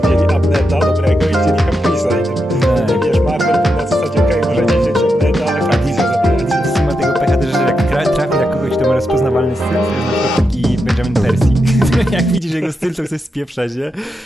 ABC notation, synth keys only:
X:1
M:4/4
L:1/8
Q:"Swing 16ths" 1/4=116
K:Gm
V:1 name="Synth keys"
[G,_A,EGB]3 z2 [A,EGc]2 z | [G,,B,FAc]3 z2 [G,,A,B,FAc]2 z | [G,,A,B,FAd]3 z2 [G,,B,FAd]2 z | [D,G,=EFc]3 z2 [D,G,DFc]2 z |
[F,,_A,EGB]3 z2 [F,,G,A,EGc]2 z | z8 |]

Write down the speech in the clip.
Wzięli Abneta dobrego i wzięli Humphreisa. I to, no, nie wiesz, Marvel był na zasadzie, okej, okay, możecie no. wziąć Abneta, ale Humphreisa zabieracie. DC ma tego pecha też, że jak trafi na kogoś, kto ma rozpoznawalny styl, to jest na przykład taki Benjamin Percy, który jak widzisz jego styl, to chcesz spieprzać, nie?